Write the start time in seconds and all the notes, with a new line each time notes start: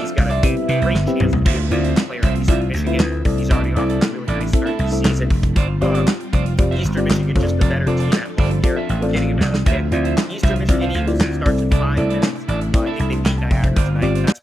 Already playing: F3 C4 D4 F4 A4 E5
0.05 muted clean electric guitar stroke, closed hi-hat
0.17 C2 F5, muted clean electric guitar stroke, kick, open hi-hat
0.30 F4 A4 D5 E5, closed hi-hat
0.43 C3 G3 B3 C4 E4 G4 B4 E5, muted clean electric guitar stroke, kick, closed hi-hat
0.56 muted clean electric guitar stroke, closed hi-hat
0.68 C3 E4 G4 B4, closed hi-hat
0.81 C2 E4 G4 C5, closed hi-hat
0.94 G1, muted clean electric guitar stroke, snare
1.07 C4 E4 G4 B4 E5, muted clean electric guitar stroke
1.20 B1, mid tom
1.33 C2, muted clean electric guitar stroke, floor tom
1.45 D2 D3 F3 C4 F4 C5 E5, kick, crash
1.58 muted clean electric guitar stroke
1.71 D2 C4 E4 F4 C5 D5 E5, closed hi-hat
1.84 F4 C5 E5, closed hi-hat
1.97 muted clean electric guitar stroke, snare, clap
2.09 muted clean electric guitar stroke
2.22 C2 F4 C5 E5, kick, closed hi-hat
2.35 muted clean electric guitar stroke, closed hi-hat
2.48 C2 C4 E4 F4 C5 D5 E5, kick, closed hi-hat
2.61 muted clean electric guitar stroke, closed hi-hat
2.74 D2, muted clean electric guitar stroke, closed hi-hat
2.86 C4 E4 F4 B4 C5 E5, closed hi-hat
2.99 D2, muted clean electric guitar stroke, snare, clap
3.12 muted clean electric guitar stroke, closed hi-hat
3.25 C2 C3 A3 C4 D4 E4 A4 D5, kick, open hi-hat
3.38 muted clean electric guitar stroke, closed hi-hat
3.51 C2 E4 A4 D5, kick, closed hi-hat
3.64 muted clean electric guitar stroke, closed hi-hat
3.76 C2 C4 E4 A4 D5, closed hi-hat
3.89 E4 A4 D5, closed hi-hat
4.02 snare, clap
4.15 muted clean electric guitar stroke
4.27 A1 E4 A4 D5, closed hi-hat
4.40 muted clean electric guitar stroke, closed hi-hat
4.53 C4 E4 A4 E5, muted clean electric guitar stroke, kick, closed hi-hat
4.66 E4 A4 E5, closed hi-hat
4.79 C2 E4 A4 E5, closed hi-hat
4.92 C4 E4 A4 E5, muted clean electric guitar stroke, closed hi-hat
5.05 C2, muted clean electric guitar stroke, snare, clap
5.17 muted clean electric guitar stroke
5.30 F1, kick, open hi-hat
5.43 muted clean electric guitar stroke, kick, closed hi-hat
5.56 G1 G3 C4 F4 C5 D5, kick, closed hi-hat
5.68 muted clean electric guitar stroke
5.81 G1 C4 F4 G4 C5 D5, closed hi-hat
5.94 F4 C5 D5, closed hi-hat
6.07 muted clean electric guitar stroke, snare, clap
6.20 muted clean electric guitar stroke, closed hi-hat
6.33 F1 F4 C5 D5, kick, closed hi-hat
6.46 muted clean electric guitar stroke, closed hi-hat
6.58 F1 C4 F4 G4 D5, muted clean electric guitar stroke, kick, closed hi-hat
6.71 F4 C5 E5, closed hi-hat
6.84 G1, muted clean electric guitar stroke, closed hi-hat
6.97 C4 F4 G4 D5, muted clean electric guitar stroke, closed hi-hat
7.10 G1, muted clean electric guitar stroke, snare, clap
7.23 muted clean electric guitar stroke, closed hi-hat
7.35 F1 F3 C4 D4 F4 A4 C#5, kick, open hi-hat
7.43 D5
7.48 muted clean electric guitar stroke, closed hi-hat
7.61 F1 F4 A4 D5, kick, closed hi-hat
7.74 muted clean electric guitar stroke
7.86 F1 C4 F4 A4 D5, closed hi-hat
7.99 F4 A4 D5, closed hi-hat
8.12 muted clean electric guitar stroke, snare, clap
8.25 muted clean electric guitar stroke, closed hi-hat
8.38 G1 F4 A4 D5 B5, kick, open hi-hat
8.51 muted clean electric guitar stroke, closed hi-hat
8.64 C4 F4 A4 D5 A5, muted clean electric guitar stroke, kick, closed hi-hat
8.76 F4 A4 E5
8.89 A1 F4 A4 E5 G5, closed hi-hat
9.02 C4 F4 A4 D5, muted clean electric guitar stroke, closed hi-hat
9.15 A1 F5, muted clean electric guitar stroke, snare
9.28 muted clean electric guitar stroke
9.41 C2 D5, snare
9.53 muted clean electric guitar stroke, snare
9.66 D2 D3 F3 F4 C5 E5, kick, closed hi-hat
9.79 muted clean electric guitar stroke
9.92 D2 C4 E4 F4 C5 D5 E5, closed hi-hat
10.04 F4 C5 E5, closed hi-hat
10.17 snare, clap
10.30 muted clean electric guitar stroke, closed hi-hat
10.43 C2 F4 C5 E5, kick, closed hi-hat
10.56 muted clean electric guitar stroke, closed hi-hat
10.69 C2 C4 E4 F4 D5, muted clean electric guitar stroke, kick, closed hi-hat
10.81 F4 C5 F5, closed hi-hat
10.94 D2 F4 C5 F5, closed hi-hat
11.07 C4 E4 F4 D5, muted clean electric guitar stroke, closed hi-hat
11.20 D2, muted clean electric guitar stroke, snare, clap
11.33 muted clean electric guitar stroke, closed hi-hat
11.46 C2 C3 A3 C4 D4 E4 A4 D5, kick, open hi-hat
11.58 muted clean electric guitar stroke, closed hi-hat
11.71 C2 E4 A4 D5, kick, closed hi-hat
11.84 muted clean electric guitar stroke
11.96 C2 C4 E4 A4 D5, closed hi-hat
12.09 E4 A4 D5, closed hi-hat
12.23 muted clean electric guitar stroke, snare, clap
12.36 muted clean electric guitar stroke, closed hi-hat
12.48 A1 E4 A4 D5, closed hi-hat
12.61 muted clean electric guitar stroke, closed hi-hat
12.74 C4 E4 A4 D5, muted clean electric guitar stroke, kick, closed hi-hat
12.86 E4 A4 E5
12.99 C2 E4 A4 E5 B5 D6, closed hi-hat
13.12 A5 C6, muted clean electric guitar stroke, closed hi-hat
13.25 C2 G5 B5, muted clean electric guitar stroke, snare, clap
13.38 A5, muted clean electric guitar stroke, closed hi-hat
13.51 F1 E5 G5, kick, open hi-hat
13.64 C5 E5, muted clean electric guitar stroke, kick, closed hi-hat
13.76 G1 G3 C4 F4 C5 D5, kick, closed hi-hat
13.89 muted clean electric guitar stroke
14.02 G1 C4 F4 G4 C5 D5, closed hi-hat
14.14 F4 C5 D5, closed hi-hat
14.28 muted clean electric guitar stroke, snare, clap